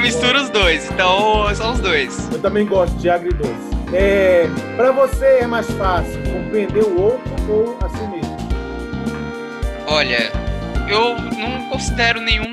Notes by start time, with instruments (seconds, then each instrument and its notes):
Already playing: horn section D3 A#3 G4, tine electric piano G3 C4 D4 F4 A#4, string section G4 D5 F5 A#5
0.05 slap bass D2, alto saxophone D5, snare, closed hi-hat
0.34 snare, closed hi-hat
0.62 alto saxophone C5, kick, closed hi-hat
0.78 snare
0.90 slap bass A#1, closed hi-hat
1.18 snare, closed hi-hat
1.34 slap bass A1, kick
1.47 slap bass G1, alto saxophone A#4, kick, open hi-hat
1.63 slap bass A1
1.74 slap bass A#1, tine electric piano G3 C4 D4 F4 A4, string section C6, kick, closed hi-hat
1.83 tine electric piano A#4
2.04 closed hi-hat
2.18 slap bass A#1
2.31 snare, closed hi-hat
2.47 slap bass D2
2.59 closed hi-hat
2.75 slap bass C2, snare
2.87 slap bass A#1, kick, closed hi-hat
3.16 closed hi-hat
3.31 kick
3.43 slap bass A#2, horn section F3 D4 G#4, tine electric piano G#3 C4 D4 F4 A#4, string section A#4 D5 G#5 C6, snare, closed hi-hat
3.72 slap bass A#1, kick, open hi-hat
3.87 slap bass D2
3.99 slap bass D#2, horn section D#3 C4 G4, tine electric piano G3 C4 D#4 F4 A#4, alto saxophone A#4, string section D#5 G5, kick, closed hi-hat
4.29 closed hi-hat
4.44 slap bass F2
4.56 slap bass G2, alto saxophone C5, snare, closed hi-hat
4.85 closed hi-hat
5.01 snare
5.07 alto saxophone A4
5.13 alto saxophone A#4, kick, closed hi-hat
5.29 snare
5.41 slap bass D#2, closed hi-hat
5.68 slap bass F#1, horn section E3 C#4 A#4, tine electric piano A#3 C#4 E4 F#4 G#4, string section G#4 E5 F#5 A#5, snare, closed hi-hat
5.84 slap bass G#1, kick
5.97 slap bass E1, alto saxophone C5, kick, open hi-hat
6.13 slap bass F#1
6.24 slap bass F1, horn section F3 D#4 A4, tine electric piano A#3 C4 D#4 F4 G4, string section A#3 D#5 F5 C6, kick, closed hi-hat
6.54 closed hi-hat
6.69 slap bass F1
6.81 snare, closed hi-hat
6.97 slap bass G1
7.09 closed hi-hat
7.25 slap bass F1, snare
7.38 slap bass F2, kick, closed hi-hat
7.66 tine electric piano A#5, closed hi-hat
7.81 kick
7.94 slap bass F2, tine electric piano G5, snare
8.22 slap bass D#2, tine electric piano F5, snare
8.38 slap bass A1, snare
8.49 slap bass A#1, horn section D3 A#3 G4, tine electric piano A#3 C4 D4 F4 G4, string section A#4 G5 D6, alto saxophone A#4, kick, crash
8.79 closed hi-hat
8.93 slap bass C2
9.06 slap bass D2, alto saxophone A#4, snare, closed hi-hat
9.34 closed hi-hat
9.50 snare
9.63 alto saxophone D5, kick, closed hi-hat
9.79 snare
9.90 slap bass A#1, closed hi-hat
10.18 alto saxophone D5, snare, closed hi-hat
10.34 slap bass A1, kick
10.47 slap bass G1, kick, open hi-hat
10.61 slap bass A1
10.75 slap bass A#1, tine electric piano A#3 C4 D4 F4 G4, alto saxophone F5, kick, closed hi-hat
11.03 closed hi-hat
11.18 slap bass A#1
11.31 alto saxophone G5, snare, closed hi-hat
11.46 slap bass D2
11.60 snare, closed hi-hat
11.74 slap bass C2
11.88 slap bass A#1, alto saxophone F5, kick, closed hi-hat
12.16 closed hi-hat
12.31 kick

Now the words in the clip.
misturo lógico. os dois, então são os dois. Eu também gosto de agridoce. É, para você é mais fácil compreender o outro ou a si mesmo? Olha, eu não considero nenhum